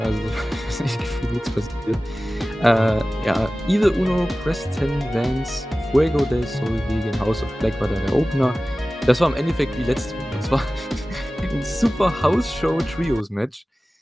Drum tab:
HH |xxxxxxxxxxxxxxxx|xxxxxxxxxxxxxxxx|xxxxxxxxxxxxxxxx|xxxxxxxxxxxxxxxx|
SD |----o-------o---|----o-------o---|----o-------o---|----o-------o---|
BD |o---o---o---o---|o---o---o---o---|o---o---o---o---|o---o---o---o---|

HH |xxxxxxxxxxxxxxxx|xxxxxxxxxxxxxxxx|xxxxxxxxxxxxxxxx|
SD |----o-------o---|----o-------o---|----o-------o---|
BD |o---o---o---o---|o---o---o---o---|o---o---o---o---|